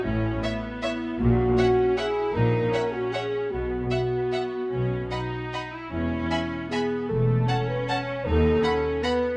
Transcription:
<<
  \new Staff \with { instrumentName = "Violin section" } { \time 3/4 \key b \mixolydian \tempo 4 = 153 r4 e''4 e''4 | r4 fis''4 fis''4 | r4 fis''4 fis''4 | r4 fis''4 fis''4 |
r4 b''4 b''4 | r4 b''4 b''4 | r4 a''4 a''4 | r4 b''4 b''4 | }
  \new Staff \with { instrumentName = "Violin section" } { \time 3/4 \key b \mixolydian r4 <cis'' e''>4 <cis'' e''>4 | r4 <cis'' e''>4 <cis'' e''>4 | r4 <cis'' e''>4 <cis'' e''>4 | r4 e''4 e''4 |
r4 <dis'' fis''>4 <dis'' fis''>4 | r4 <e'' gis''>4 <e'' gis''>4 | r4 fis''4 fis''4 | r4 fis''4 fis''4 | }
  \new Staff \with { instrumentName = "French horn section" } { \time 3/4 \key b \mixolydian e'4. r8 e'4 | fis'2 gis'4 | ais'4. fis'8 gis'4 | fis'2.~ |
fis'2~ fis'8 r8 | e'2 gis'4 | a'4. b'8 cis''4 | a'2 b'4 | }
  \new Staff \with { instrumentName = "Viola section" } { \time 3/4 \key b \mixolydian cis'4 b2 | ais4 cis'4 e'4 | dis'4 cis'2 | b4 b2 |
cis'4 dis'4. e'8 | cis'2 b4 | a4 cis'2 | dis'4 cis'4 b4 | }
  \new Staff \with { instrumentName = "Cello section" } { \clef bass \time 3/4 \key b \mixolydian a,4 r2 | ais,4 r2 | ais,4 r2 | b,4 r2 |
b,4 r2 | e,4 r2 | e,4 r2 | dis,4 r2 | }
  \new Staff \with { instrumentName = "Double bass section" } { \clef bass \time 3/4 \key b \mixolydian a,,4 r2 | ais,,4 r2 | ais,,4 r2 | b,,4 r2 |
b,,4 r2 | e,,4 r2 | e,,4 r2 | dis,4 r2 | }
>>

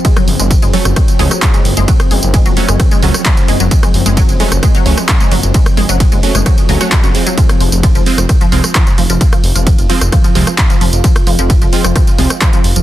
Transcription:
<<
  \new Staff \with { instrumentName = "Ambient pad" } { \time 4/4 \key ges \lydian \tempo 4 = 131 <f c'>1~ | <f c'>1~ | <f c'>1~ | <f c'>1 |
f'1~ | f'1~ | f'1 | }
  \new Staff \with { instrumentName = "Supersaw synth" } { \time 4/4 \key ges \lydian r4. <ges a des'>16 r8. <ges a des'>16 r4 r16 | r4. <ges a des'>16 r8. <ges a des'>16 r4 r16 | r4. <ges a des'>16 r8. <ges a des'>16 r4 r16 | r4. <ges a des'>16 r8. <ges a des'>16 <ges a des'>16 r8 <f aes c'>8~ |
<f aes c'>4. <f aes c'>16 r8. <f aes c'>16 r4 r16 | r4. <f aes c'>16 r8. <f aes c'>16 r4 r16 | r4. <f aes c'>16 r8. <f aes c'>16 r4 r16 | }
  \new Staff \with { instrumentName = "Synth arpeggio sound" } { \clef bass \time 4/4 \key ges \lydian aes16 ges16 r16 aes16 r16 aes16 ges16 r16 aes16 r16 aes16 ges16 r16 aes16 r16 aes16 | ges16 r16 aes16 r16 aes16 ges16 r16 aes16 r16 aes16 ges16 r16 aes16 r16 aes16 ges16 | r16 aes16 r16 aes16 ges16 r16 aes16 r16 aes16 ges16 r16 aes16 r16 aes16 ges16 r16 | aes16 r16 aes16 ges16 r16 aes16 r16 aes16 ges16 r16 ges16 ges'16 aes16 ges'16 r16 ges16 |
f16 r16 f16 r16 f16 f16 r16 f16 r16 f16 f16 r16 f16 r16 f16 f16 | r16 f16 r16 f16 f16 r16 f16 r16 f16 f16 r16 f16 r16 f16 f16 r16 | f16 r16 f16 f16 r16 f16 r16 f16 f16 r16 f16 r16 f16 f16 r16 f16 | }
  \new Staff \with { instrumentName = "Detuned saw bass" } { \clef bass \time 4/4 \key ges \lydian r8 ges,,16 ges,,16 r16 ges,,16 r16 ges,,16 r8 des,16 r8. ges,,16 ges,,16 | r8 ges,,16 ges,,16 r16 ges,,16 r16 ges,,16 r8 des,16 r8. ges,,16 ges,,16 | r8 ges,,16 ges,,16 r16 ges,,16 r16 ges,,16 r8 des,16 r8. ges,,16 ges,,16 | r8 ges,,16 ges,,16 r16 ges,,16 r16 ges,,16 r8 des,16 r8 ges,,16 r8 |
r8 f,,16 f,,16 r16 f,,16 r16 f,,16 r8 c,16 r8. f,,16 f,,16 | r8 f,,16 f,,16 r16 f,,16 r16 f,,16 r8 c,16 r8. f,,16 f,,16 | r8 f,,16 f,,16 r16 f,,16 r16 f,,16 r8 c,16 r8. f,,16 f,,16 | }
  \new DrumStaff \with { instrumentName = "Drums" } \drummode { \time 4/4 <hh bd cymr tamb>16 <hh ss tamb>16 hho16 <hh tamb>16 <hh bd cymr tamb>16 <hh tamb>16 hho16 <hh ss tamb>16 <hh bd cymr ss tamb>16 <hh tamb>16 hho16 <hh ss tamb>16 <hc hh bd cymr tamb>16 <hh tamb>16 hho16 <hh tamb>16 | <hh bd cymr tamb>16 <hh ss tamb>16 hho16 <hh tamb>16 <hh bd cymr tamb>16 <hh tamb>16 hho16 <hh ss tamb>16 <hh bd cymr ss tamb>16 <hh tamb>16 hho16 <hh ss tamb>16 <hc hh bd cymr tamb>16 <hh tamb>16 hho16 <hh tamb>16 | <hh bd cymr tamb>16 <hh ss tamb>16 hho16 <hh tamb>16 <hh bd cymr tamb>16 <hh tamb>16 hho16 <hh ss tamb>16 <hh bd cymr ss tamb>16 <hh tamb>16 hho16 <hh ss tamb>16 <hc hh bd cymr tamb>16 <hh tamb>16 hho16 <hh tamb>16 | <hh bd cymr tamb>16 <hh ss tamb>16 hho16 <hh tamb>16 <hh bd cymr tamb>16 <hh tamb>16 hho16 <hh ss tamb>16 <hh bd cymr ss tamb>16 <hh tamb>16 hho16 <hh ss tamb>16 <hc hh bd cymr tamb>16 <hh tamb>16 hho16 <hh tamb>16 |
<hh bd cymr tamb>16 <hh ss tamb>16 hho16 <hh tamb>16 <hh bd cymr tamb>16 <hh tamb>16 hho16 <hh ss tamb>16 <hh bd cymr ss tamb>16 <hh tamb>16 hho16 <hh ss tamb>16 <hc hh bd cymr tamb>16 <hh tamb>16 hho16 <hh tamb>16 | <hh bd cymr tamb>16 <hh ss tamb>16 hho16 <hh tamb>16 <hh bd cymr tamb>16 <hh tamb>16 hho16 <hh ss tamb>16 <hh bd cymr ss tamb>16 <hh tamb>16 hho16 <hh ss tamb>16 <hc hh bd cymr tamb>16 <hh tamb>16 hho16 <hh tamb>16 | <hh bd cymr tamb>16 <hh ss tamb>16 hho16 <hh tamb>16 <hh bd cymr tamb>16 <hh tamb>16 hho16 <hh ss tamb>16 <hh bd cymr ss tamb>16 <hh tamb>16 hho16 <ss tamb>16 <hc hh bd cymr tamb>16 <hh tamb>16 hho16 <hh tamb>16 | }
>>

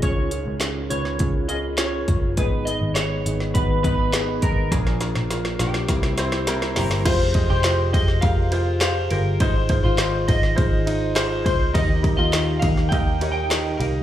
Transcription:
<<
  \new Staff \with { instrumentName = "Clean electric guitar" } { \time 4/4 \key cis \mixolydian \tempo 4 = 102 cis''4. cis''4 dis''8 cis''4 | b'8 dis''8 cis''4 b'8 b'4 ais'8 | gis'4. g'2 bes'8 | \key f \minor c''8. c''8. ees''8 f''4 f''8 bes'8 |
c''8. c''8. ees''4. r8 c''8 | ees''8. ees''8. f''8 g''8. g''8. bes'8 | }
  \new Staff \with { instrumentName = "Grand piano" } { \time 4/4 \key cis \mixolydian <cis' eis' gis'>8 <cis' eis' gis'>8 <cis' eis' gis'>8 <cis' eis' b'>8 <cis' eis' gis'>8 <cis' eis' gis'>8 <cis' eis' gis'>8 <cis' eis' gis'>8 | <b dis' gis'>8 <b dis' gis'>8 <b dis' gis'>8 <b dis' gis'>8 <b dis' fis'>8 <b dis' b'>8 <b dis' gis'>8 <b dis' gis'>8 | <d' eis' ais'>8 <d' eis' ais'>8 <d' eis' ais'>8 <d' eis' ais'>8 <c' e' bes'>8 <c' e' c''>8 <c' e' bes'>8 <c' e' g'>8 | \key f \minor <f' g' aes' c''>8 <f' g' aes' ees''>8 <f' g' aes' c''>8 <f' g' aes' c''>8 <f' g' aes' bes'>8 <f' g' aes' c''>8 <f' g' aes' c''>8 <f' g' aes' c''>8 |
<ees' f' aes' c''>8 <ees' f' aes' c''>8 <ees' f' aes' c''>8 <ees' f' aes' c''>8 <ees' f' aes' c''>8 <ees' f' aes' ees''>8 <ees' f' aes' c''>8 <ees' f' aes' c''>8 | <ees' g' bes' ees''>8 <ees' g' bes' ees''>8 <ees' g' bes' f''>8 <ees' g' bes' ees''>8 <ees' g' bes' ees''>8 <ees' g' bes' des''>8 <ees' g' bes' ees''>8 <ees' g' bes' f''>8 | }
  \new Staff \with { instrumentName = "Grand piano" } { \clef bass \time 4/4 \key cis \mixolydian gis,4. r2 r8 | <gis, dis>4. r2 r8 | <ais, eis>4. r8 <c g>4. r8 | \key f \minor c4. r2 r8 |
<aes, ees>4. r2 r8 | bes,4. r2 r8 | }
  \new Staff \with { instrumentName = "Steel-string acoustic guitar" } { \time 4/4 \key cis \mixolydian r1 | r1 | r1 | \key f \minor f'16 r8 g'8. r4 f'8. r8. |
ees'16 r8 f'8. r4 ees'8. r8. | ees'16 r8 f'8. r4 ees'8. r8. | }
  \new Staff \with { instrumentName = "Tonewheel organ" } { \time 4/4 \key cis \mixolydian << { <cis cis' ais'>1 | <gis dis'>1 | <eis d'>2 <c g e'>2 | \key f \minor r1 |
r1 | <ees ees' bes'>1 | } \\ { eis'1 | b1 | ais1 | r1 |
r1 | g'1 | } >> }
  \new Staff \with { instrumentName = "Picked electric bass" } { \clef bass \time 4/4 \key cis \mixolydian cis,8. cis,8. cis,8 cis,4. fis,,8 | gis,,8. gis,,8. gis,,8 gis,,4. gis,,8 | ais,,8. ais,,8. ais,,8 c,4. g,,8 | \key f \minor f,,8. f,,8. f,,8 f,,4. g,,8 |
aes,,8. aes,,8. aes,,8 aes,,4. des,8 | ees,8. ees,8. ees,8 ees,4. c,8 | }
  \new DrumStaff \with { instrumentName = "Drums" } \drummode { \time 4/4 <hh bd>8 hh8 <hc hh sn>8 hh16 sn16 <hh bd>8 hh8 <hc hh sn>8 <hh bd>8 | <hh bd>8 hh8 <hc hh sn>8 hh16 sn16 <hh bd>8 <hh bd>8 <hc hh sn>8 <hh bd>8 | <hh bd sn>16 sn16 <hh sn>16 sn16 <hh sn>16 sn16 <hh sn>16 sn16 <hh bd sn>16 sn16 <hh sn>16 sn16 <hh sn>16 sn16 <hho sn>16 sn16 | <cymc bd cymr>8 <bd cymr>8 <hc cymr sn>8 <bd cymr>16 sn16 <bd cymr>8 cymr8 <hc cymr sn>8 cymr8 |
<bd cymr>8 <bd cymr>8 <hc cymr sn>8 <bd cymr>16 sn16 <bd cymr>8 cymr8 <hc cymr sn>8 <bd cymr>8 | <bd cymr>8 <bd cymr>8 <hc cymr sn>8 <bd cymr>16 sn16 <bd cymr>8 cymr8 <hc cymr sn>8 cymr8 | }
>>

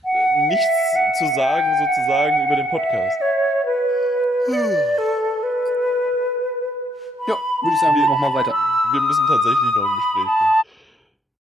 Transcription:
\new Staff \with { instrumentName = "Flute" } { \time 4/4 \key fis \phrygian \tempo 4 = 68 fis''8 e''8 fis''8 g''8 fis''4 e''8 cis''8 | b'4 d''8 a'8 b'4. r8 | b''8 a''8 b''8 e'''8 dis'''4 b''8 a''8 | }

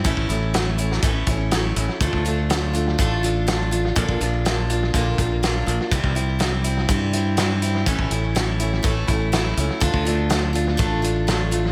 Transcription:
<<
  \new Staff \with { instrumentName = "Steel-string acoustic guitar" } { \time 4/4 \key d \minor \tempo 4 = 123 <a, e a cis' e'>8 <a cis' e'>8 <e a cis' e'>8 <a cis' e'>8 <a, e a cis' e'>8 <a cis' e'>8 <e a cis' e'>8 <a cis' e'>8 | <d a d' f'>8 <a d' f'>8 <d a d' f'>8 <a d' f'>8 <d a d' f'>8 <a d' f'>8 <d a d' f'>8 <a d' f'>8 | <bes, d bes d' f'>8 <bes d' f'>8 <d bes d' f'>8 <bes d' f'>8 <bes, d bes d' f'>8 <bes d' f'>8 <d bes d' f'>8 <bes d' f'>8 | <c e g c' e'>8 <g c' e'>8 <e g c' e'>8 <g c' e'>8 <c e g c' e'>8 <g c' e'>8 <e g c' e'>8 <g c' e'>8 |
<a, e a cis' e'>8 <a cis' e'>8 <e a cis' e'>8 <a cis' e'>8 <a, e a cis' e'>8 <a cis' e'>8 <e a cis' e'>8 <a cis' e'>8 | <d a d' f'>8 <a d' f'>8 <d a d' f'>8 <a d' f'>8 <d a d' f'>8 <a d' f'>8 <d a d' f'>8 <a d' f'>8 | }
  \new Staff \with { instrumentName = "Fingered electric bass" } { \clef bass \time 4/4 \key d \minor a,,16 a,,16 a,,4. a,,8 a,,4 a,,16 r16 | d,16 d,4.~ d,16 a,,2 | bes,,16 bes,,16 bes,,4. bes,,8 bes,,4 bes,,16 r16 | c,16 c,4.~ c,16 g,2 |
a,,16 a,,16 a,,4. a,,8 a,,4 cis,16 r16 | d,16 d,4.~ d,16 a,,2 | }
  \new DrumStaff \with { instrumentName = "Drums" } \drummode { \time 4/4 <hh bd>16 bd16 hh8 <hh sn>8 hh16 sn16 <hh bd>8 <hh bd>8 <hh sn>8 hh8 | <hh bd>16 bd16 hh8 <hh sn>8 hh8 <hh bd>8 hh8 <hh sn>8 hh8 | <hh bd>16 bd16 hh8 <hh sn>8 hh8 <hh bd>8 <hh bd>8 <hh sn>8 hh8 | <hh bd>16 bd16 hh8 <hh sn>8 hh8 <hh bd>8 hh8 <hh sn>8 hh8 |
<hh bd>16 bd16 hh8 <hh sn>8 hh8 <hh bd>8 <hh bd>8 <hh sn>8 hh8 | <hh bd>16 bd16 hh8 <hh sn>8 hh8 <hh bd>8 hh8 <hh sn>8 hh8 | }
>>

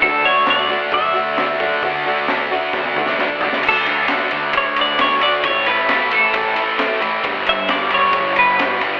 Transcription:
<<
  \new Staff \with { instrumentName = "Clean electric guitar" } { \time 4/4 \key d \major \tempo 4 = 133 a'8 cis''8 d''4 e''2~ | e''2. r4 | a'2 cis''8 d''8 cis''8 d''8 | cis''8 b'4 a'2 r8 |
r8 e''8 d''8 cis''4 b'4. | }
  \new Staff \with { instrumentName = "Steel-string acoustic guitar" } { \time 4/4 \key d \major <d e a d' fis'>8 <a d' fis'>8 <e a d' fis'>8 <d e a d' fis'>8 <e a d' fis'>8 <d e a d' fis'>8 <e a d' fis'>8 <a d' fis'>8 | <d e a d' fis'>8 <a d' fis'>8 <e a d' fis'>8 <d e a d' fis'>8 <e a d' fis'>8 <d e a d' fis'>8 <e a d' fis'>8 <a d' fis'>8 | r1 | r1 |
r1 | }
  \new Staff \with { instrumentName = "Distorted electric guitar" } { \clef bass \time 4/4 \key d \major <d a d'>8 <d a d'>8 <d a d'>8 <d a d'>8 <d a d'>8 <d a d'>8 <d a d'>8 <d a d'>8 | <d a d'>8 <d a d'>8 <d a d'>8 <d a d'>8 <d a d'>8 <d a d'>8 <d a d'>8 <d a d'>8 | <d a d'>8 <d a d'>8 <d a d'>8 <d a d'>8 <d a d'>8 <d a d'>8 <d a d'>8 <d a d'>8 | <a, e a>8 <a, e a>8 <a, e a>8 <a, e a>8 <a, e a>8 <a, e a>8 <a, e a>8 <a, e a>8 |
<g, d g>8 <g, d g>8 <g, d g>8 <g, d g>8 <g, d g>8 <g, d g>8 <g, d g>8 <g, d g>8 | }
  \new Staff \with { instrumentName = "Fingered electric bass" } { \clef bass \time 4/4 \key d \major d,2 fis,8 d,4 fis,16 r16 | d,2 d,4 b,,8 cis,8 | d,4. d,8 d,2 | a,,2 a,,8 r4. |
g,,4. g,,8 g,,2 | }
  \new DrumStaff \with { instrumentName = "Drums" } \drummode { \time 4/4 <hho bd>4 <hho sn>4 <hho bd>4 <hho sn>8 bd8 | <hho bd>4 <hho sn>4 <bd sn>16 tommh16 toml16 sn16 sn16 bd16 tomfh16 sn16 | <cymc bd>8 cymr8 <cymr sn>8 cymr8 <bd cymr>8 cymr8 <cymr sn>8 cymr8 | <bd cymr>8 cymr8 <cymr sn>8 cymr8 <bd cymr>8 cymr8 <cymr sn>8 cymr8 |
<bd cymr>8 cymr8 <cymr sn>8 cymr8 <bd cymr>8 cymr8 <cymr sn>8 cymr8 | }
>>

